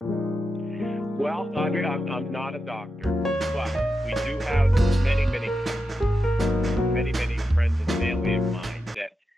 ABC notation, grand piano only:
X:1
M:4/4
L:1/16
Q:"Swing" 1/4=161
K:Ebm
V:1 name="Grand piano"
z8 z2 F2 A2 B2- | B z12 z3 | z2 d6 e4 d4 | B2 c4 d4 B6 |
A2 B12 z2 | z16 |]
V:2 name="Grand piano"
[B,,F,A,E]8 [A,B,F]8 | [B,,E,G,D]16 | [G,B,DF]2 z12 z2 | z2 [G,B,DF]2 z12 |
z4 [G,B,CE]4 [G,B,CG]2 z6 | z4 [G,B,DF]4 [G,B,DF]2 z6 |]